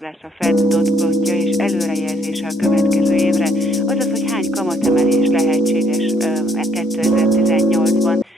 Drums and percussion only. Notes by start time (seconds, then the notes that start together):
0.43 shaker
0.57 shaker
0.71 shaker
0.85 shaker
0.98 shaker
1.13 shaker
1.26 shaker
1.40 shaker
1.53 shaker
1.68 shaker
1.81 shaker
1.95 shaker
2.08 shaker
2.23 shaker
2.35 shaker
2.50 shaker
2.63 shaker
2.78 shaker
2.91 shaker
3.06 shaker
3.19 shaker
3.33 shaker
3.46 shaker
3.61 shaker
3.73 shaker
3.89 shaker
4.01 shaker
4.16 shaker
4.28 shaker
4.43 shaker
4.56 shaker
4.71 shaker
4.84 shaker
4.98 shaker
5.12 shaker
5.26 shaker
5.39 shaker
5.53 shaker
5.66 shaker
5.81 shaker
5.93 shaker
6.09 shaker
6.21 shaker
6.36 shaker
6.48 shaker
6.63 shaker
6.76 shaker
6.91 shaker
7.03 shaker
7.18 shaker
7.32 shaker
7.46 shaker
7.59 shaker
7.73 shaker
7.86 shaker
8.01 shaker